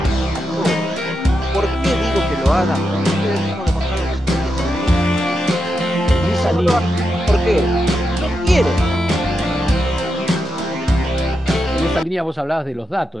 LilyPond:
<<
  \new Staff \with { instrumentName = "Tonewheel organ" } { \time 4/4 \key c \major \tempo 4 = 100 r1 | r1 | r1 | r1 |
<c' e' g'>1 | }
  \new Staff \with { instrumentName = "Tenor saxophone" } { \time 4/4 \key c \major r4 ees'8 bes'8 g'8 e'4.~ | e'8 r2. d'8~ | d'4 c'8 c'8 c'4 r4 | r2 d'8 e'8 d'8 d'8 |
c'4 r2 a16 c'16 d'16 e'16 | }
  \new Staff \with { instrumentName = "Overdriven electric guitar" } { \time 4/4 \key c \major <c e g c' e'>8. <g c' e'>16 <c e g c' e'>8 <e g c' e'>8. <g c' e'>8. <c e g c' e'>16 <g c' e'>16 <e g c' e'>16 <g c' e'>16 | <c e g c' e'>8. <g c' e'>16 <c e g c' e'>8 <e g c' e'>8. <g c' e'>8. <c e g c' e'>16 <g c' e'>16 <e g c' e'>16 <g c' e'>16 | <f a c' f'>8. <a c' f'>16 <f a c' f'>8 <f a c' f'>8. <a c' f'>8. <f a c' f'>16 <a c' f'>16 <f a c' f'>16 <a c' f'>16 | <f a c' f'>8. <a c' f'>16 <f a c' f'>8 <f a c' f'>8. <a c' f'>8. <f a c' f'>16 <a c' f'>16 <f a c' f'>16 <a c' f'>16 |
<c g c' e'>8. <g c' e'>16 <c g c' e'>8 <c g c' e'>8. <g c' e'>8. <c g c' e'>16 <g c' e'>16 <c g c' e'>16 <g c' e'>16 | }
  \new Staff \with { instrumentName = "Steel-string acoustic guitar" } { \time 4/4 \key c \major <c e g c' e'>4 <e g c'>8 <g c' e'>8 <e g c' e'>4 <e g c' e'>8 <g c' e'>8 | <c e g c' e'>4 <e g c' e'>8 <g c' e'>8 <e g c' e'>4 <e g c' e'>8 <g c' e'>8 | <f, c f a c' f'>4 <f a c' f'>8 <f a c' f'>8 <f a c' f'>4 <f a c' f'>8 <f a c' f'>8 | <f, c f a c' f'>4 <f a c' f'>8 <f a c' f'>8 <f a c'>4 <f a c' f'>8 <f a c' f'>8 |
<c e g c' e'>4 <e g c' e'>8 <g c' e'>8 <e g c' e'>4 <e g c' e'>8 <g c' e'>8 | }
  \new Staff \with { instrumentName = "Picked electric bass" } { \clef bass \time 4/4 \key c \major c,8 r4. c,2 | g,2 c,2 | f,8 r4. f,2 | c,2 f,4~ f,16 g,,16 a,,16 c,16 |
c,8 r4. c,2 | }
  \new DrumStaff \with { instrumentName = "Drums" } \drummode { \time 4/4 <cymc bd>8 cymr8 <cymr sn>8 cymr8 <bd cymr>8 cymr8 <cymr sn>8 cymr8 | <bd cymr>8 cymr8 <cymr sn>8 cymr8 <bd cymr>8 cymr8 <cymr sn>8 cymr8 | <bd cymr>8 cymr8 <cymr sn>16 sn16 cymr8 <bd cymr>8 cymr8 <cymr sn>8 cymr8 | <bd cymr>8 cymr8 <cymr sn>8 cymr8 <bd cymr>8 <bd cymr>8 <cymr sn>8 cymr8 |
<bd cymr>8 cymr8 <cymr sn>16 sn16 cymr8 <bd cymr>8 cymr8 <cymr sn>8 cymr8 | }
>>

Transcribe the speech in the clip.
a todos. ¿Por qué digo que lo hagan? Porque ustedes mismos demostraron que se podía hacer. En esa si no lo línea, ¿Por qué es? Porque no quieren. en esa línea vos hablabas de los datos.